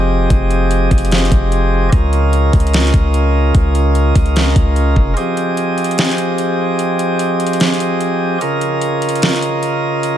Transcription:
Already playing: 808-style bass F1, pipe organ F3 C4 G4 G#4 D#5
0.30 808-style bass F1, kick, closed hi-hat
0.51 closed hi-hat
0.71 closed hi-hat
0.91 808-style bass F1, kick, closed hi-hat
0.98 closed hi-hat
1.05 closed hi-hat
1.11 snare, closed hi-hat
1.18 closed hi-hat
1.25 closed hi-hat
1.32 808-style bass F1, kick, closed hi-hat
1.52 closed hi-hat
1.92 808-style bass C#2, pipe organ C#3 C#4 F4 A#4 D#5, kick, closed hi-hat
2.13 closed hi-hat
2.33 closed hi-hat
2.53 808-style bass C#2, kick, closed hi-hat
2.60 closed hi-hat
2.67 closed hi-hat
2.74 snare, closed hi-hat
2.80 closed hi-hat
2.87 closed hi-hat
2.94 808-style bass C#2, kick, closed hi-hat
3.14 closed hi-hat
3.55 808-style bass C#2, kick, closed hi-hat
3.75 closed hi-hat
3.95 closed hi-hat
4.15 808-style bass C#2, kick, closed hi-hat
4.26 closed hi-hat
4.36 snare, closed hi-hat
4.56 808-style bass C#2, kick, closed hi-hat
4.76 closed hi-hat
4.96 808-style bass F1, kick
5.17 pipe organ F3 C4 G4 G#4, closed hi-hat
5.37 closed hi-hat
5.57 closed hi-hat
5.78 closed hi-hat
5.84 closed hi-hat
5.91 closed hi-hat
5.98 snare, closed hi-hat
6.05 closed hi-hat
6.11 closed hi-hat
6.18 closed hi-hat
6.38 closed hi-hat
6.79 closed hi-hat
6.99 closed hi-hat
7.19 closed hi-hat
7.40 closed hi-hat
7.47 closed hi-hat
7.53 closed hi-hat
7.60 snare, closed hi-hat
7.67 closed hi-hat
7.74 closed hi-hat
7.80 closed hi-hat
8.01 closed hi-hat
8.41 pipe organ C#3 C#4 F4 A#4, closed hi-hat
8.61 closed hi-hat
8.82 closed hi-hat
9.02 closed hi-hat
9.09 closed hi-hat
9.15 closed hi-hat
9.22 snare, closed hi-hat
9.29 closed hi-hat
9.36 closed hi-hat
9.42 closed hi-hat
9.63 closed hi-hat
10.03 closed hi-hat

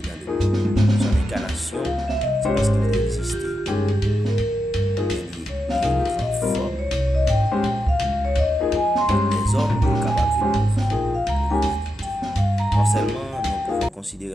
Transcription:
0.03 upright bass F2, ride
0.27 upright piano F3 A#3 D#4 G#4
0.40 upright bass G2, hi-hat pedal
0.53 snare
0.65 high tom
0.75 upright bass G#2, snare, hi-hat pedal
0.88 snare
1.00 snare
1.12 upright bass F2, kick, crash
1.35 snare
1.48 upright bass D#2, hi-hat pedal, ride
1.72 upright piano F3 A#3 D#4 G#4
1.85 upright bass C#2, vibraphone F5, ride
1.97 snare
2.08 vibraphone E5, snare
2.21 upright bass C2, vibraphone D#5, ride
2.45 upright piano G#3 C#4 G4 C5, vibraphone C#5
2.57 upright bass G#1, vibraphone C5, hi-hat pedal, ride
2.82 vibraphone A#4
2.93 upright bass A#1, vibraphone G#4, ride
3.19 vibraphone F4
3.29 upright bass F2, vibraphone G4, ride
3.45 vibraphone F4
3.53 muted upright bass stroke
3.58 vibraphone G4
3.66 upright bass G2, upright piano D#3 G#3 C#4 G4, vibraphone G#4, hi-hat pedal, ride
3.88 vibraphone G4, ride
4.02 upright bass G#2, vibraphone G#4, ride
4.25 vibraphone A#4, snare
4.38 upright bass F2, ride
4.74 upright bass G2, hi-hat pedal, ride
4.97 upright piano F3 A#3 D#4 G#4, ride
5.10 upright bass D#2, hi-hat pedal, ride
5.33 ride
5.46 upright bass C#2, vibraphone C#5, ride
5.69 vibraphone F5, snare
5.82 upright bass C2, upright piano F3 A#3 D#4 G#4, hi-hat pedal, ride
6.05 ride
6.19 upright bass A#1, vibraphone D#5, ride
6.42 upright piano G3 C4 F4 A#4
6.55 upright bass C#2, vibraphone C5, ride
6.79 vibraphone C#5
6.91 upright bass C2, hi-hat pedal, ride
7.15 vibraphone D#5
7.27 upright bass G#1, vibraphone G5, hi-hat pedal, ride
7.50 upright piano G#3 C#4 G4 C5, muted upright bass stroke
7.63 upright bass A#1, ride
7.86 vibraphone F5, kick
7.99 upright bass C#2, hi-hat pedal, ride
8.25 vibraphone C#5
8.35 upright bass D#2, vibraphone D#5, ride
8.60 upright piano F3 A#3 D#4 G#4
8.72 upright bass F2, vibraphone G#5, ride
8.95 vibraphone C6, snare
9.08 upright bass G2, upright piano G#3 C#4 G4 C5, hi-hat pedal, ride
9.31 ride
9.45 upright bass G#2, vibraphone A#5
9.57 snare
9.70 floor tom
9.81 upright bass F2, upright piano D#3 G#3 C#4 G4, vibraphone G5, kick, crash
9.94 snare
10.06 vibraphone G#5, snare
10.17 upright bass D#2, hi-hat pedal, ride
10.41 upright piano G#3 C#4 G4 C5
10.54 upright bass G#1, ride
10.77 vibraphone G5, snare
10.90 upright bass A#1, upright piano F3 A#3 D#4 G#4, ride
11.15 vibraphone F5
11.27 upright bass C#2, vibraphone A#5, ride
11.50 upright piano D#3 G#3 C#4 G4, vibraphone G#5
11.62 upright bass D#2, hi-hat pedal, ride
11.86 ride
11.99 upright bass F2, vibraphone G5, ride
12.22 snare
12.35 upright bass G2, vibraphone F5, hi-hat pedal, ride
12.58 vibraphone A#5, ride
12.71 upright bass G#2, vibraphone G#5, ride
12.95 upright piano F3 A#3 D#4 G#4, snare
13.07 upright bass F2, ride
13.33 vibraphone G5
13.44 upright bass D#2, hi-hat pedal, ride
13.68 upright piano F3 A#3 D#4 G#4, vibraphone F5
13.81 upright bass C2, vibraphone A#5, hi-hat pedal, ride

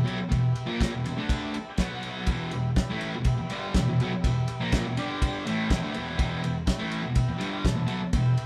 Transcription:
Already playing: transistor combo organ G4 B4 E5
0.04 distorted electric guitar B2 F#3, ride
0.15 muted distorted electric guitar stroke
0.28 distorted electric guitar E2 B2, transistor combo organ G4 B4 E5, kick, ride
0.56 ride
0.66 distorted electric guitar A#2 F3 A#3
0.79 transistor combo organ G4 B4 E5, kick, snare, ride
0.92 distorted electric guitar E2 B2
1.04 distorted electric guitar E2 B2, ride
1.17 distorted electric guitar D3 A3 D4
1.29 transistor combo organ G4 B4 E5, kick, ride
1.53 transistor combo organ A5, muted distorted electric guitar stroke, ride
1.70 transistor combo organ G5
1.78 distorted electric guitar B2 F#3 B3, transistor combo organ F#4 B4 F#5, kick, snare, ride
2.03 ride
2.07 transistor combo organ E5
2.27 distorted electric guitar E2 B2 E3, kick, ride
2.31 transistor combo organ G4 B4 E5
2.51 distorted electric guitar E2 B2, ride
2.76 transistor combo organ G4 B4 E5, kick, snare, ride
2.90 distorted electric guitar A2 E3 A3
3.01 ride
3.15 distorted electric guitar E2 B2
3.24 transistor combo organ G4 B4 E5, kick, ride
3.38 muted distorted electric guitar stroke
3.50 distorted electric guitar G2 D3 G3, ride
3.74 distorted electric guitar E2 B2, transistor combo organ G4 B4 E5, kick, snare, ride
3.87 distorted electric guitar E2 B2
4.00 distorted electric guitar B2 F#3, ride
4.12 muted distorted electric guitar stroke
4.21 transistor combo organ G4 B4 E5, kick, ride
4.26 distorted electric guitar E2 B2
4.48 ride
4.60 distorted electric guitar A#2 F3 A#3
4.71 transistor combo organ G4 B4 E5, kick, snare, ride
4.87 distorted electric guitar E2 B2
4.97 distorted electric guitar G2 D3 G3, transistor combo organ G4 D5 G5, ride
5.22 kick, ride
5.44 distorted electric guitar A2 E3, transistor combo organ B4 E5 G5, ride
5.48 distorted electric guitar A3
5.70 distorted electric guitar E2 B2, kick, snare, ride
5.81 distorted electric guitar D3 A3
5.94 distorted electric guitar E2 B2 E3, ride
6.14 distorted electric guitar E2 B2, transistor combo organ B4 E5 G5
6.19 distorted electric guitar E3, kick, ride
6.43 distorted electric guitar E2 B2, ride
6.66 transistor combo organ B4 E5 G5, kick, snare, ride
6.78 distorted electric guitar A2 E3 A3
6.91 ride
7.03 distorted electric guitar E2 B2
7.15 transistor combo organ B4 E5 G5, kick, ride
7.29 muted distorted electric guitar stroke
7.38 distorted electric guitar G2 D3 G3, ride
7.65 distorted electric guitar E2 B2, transistor combo organ B4 E5 A5, kick, snare, ride
7.75 distorted electric guitar E2 B2
7.86 distorted electric guitar B2 F#3, ride
7.99 muted distorted electric guitar stroke
8.13 distorted electric guitar E2 B2, transistor combo organ B4 E5 G5, kick, ride
8.37 ride

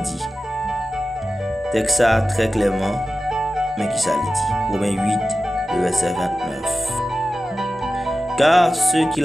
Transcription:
Already playing: charango A4 D5 F#5
0.19 charango A4 D5 F#5, quena A5
0.32 charango D5 F#5
0.36 quena B5
0.43 charango A4 D5 F#5, quena A5
0.68 charango A4 D5 F#5
0.79 charango D5 F#5
0.90 charango A4 D5 F#5, quena F#5
1.15 charango A4 D5 F#5, quena F#5
1.19 quena E5
1.27 charango D5 F#5
1.37 charango B4 D5 F#5, quena D5
1.64 charango B4 D5 F#5
1.76 charango D5 F#5
1.88 charango B4 D5 F#5
2.09 charango B4 D5 F#5, quena F#5
2.23 charango D5 F#5
2.34 charango B4 D5 F#5, quena E5
2.52 quena A5
2.58 charango B4 D5 F#5, quena F#5
2.71 charango D5 F#5
2.82 charango A4 D5 F#5, quena G5
2.87 quena F#5
3.06 charango A4 D5 F#5, quena F#5
3.19 charango D5 F#5
3.30 charango A4 D5 F#5, quena A5
3.54 charango A4 D5 F#5, quena F#5
3.67 charango D5 F#5
3.79 charango A4 D5 F#5, quena F#5
3.83 quena E5
4.02 charango A4 D5 F#5, quena B5
4.14 charango D5 F#5
4.26 charango A4 D5 F#5, quena A#5
4.31 quena A5
4.50 charango A4 D5 F#5
4.60 charango D5 F#5
4.73 charango A4 D5 F#5
4.96 charango A4 D5 F#5, quena G5
5.02 quena F#5
5.08 charango D5 F#5
5.19 charango A4 D5 F#5, quena E5
5.44 charango A4 D5 F#5, quena G5
5.48 quena F#5
5.55 charango D5 F#5
5.68 charango G4 B4 D5 G5 B5, quena F#5
5.91 charango B4 D5 G5 B5, quena G5
5.97 quena F#5
6.03 charango B4 D5 B5
6.15 charango B4 D5 G5 B5, quena A5
6.19 quena G5
6.38 charango B4 D5 G5 B5, quena F#5
6.50 charango B4 D5 B5
6.62 charango G4 B4 D5 G5 B5, quena E5
6.85 charango B4 D5 G5 B5, quena B5
6.98 charango B4 D5 B5
7.09 charango B4 D5 G5 B5, quena A5
7.32 charango B4 D5 G5 B5
7.45 charango B4 D5 B5
7.57 charango G4 B4 D5 G5 B5
7.80 charango B4 D5 G5 B5, quena A5
7.85 quena G5
7.92 charango B4 D5 B5
8.05 charango B4 D5 G5 B5, quena E5
8.28 charango B4 D5 G5 B5, quena G5
8.34 quena F#5
8.41 charango B4 D5 B5
8.53 charango A4 D5 F#5, quena F#5
8.76 charango A4 D5 F#5, quena F#5
8.87 charango D5 F#5
8.99 charango A4 D5 F#5, quena A#5
9.05 quena A5

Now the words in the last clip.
di? Texte ça très clairement, mais qui ça lui dit Romains 8, le verset 29. Car ceux qu'il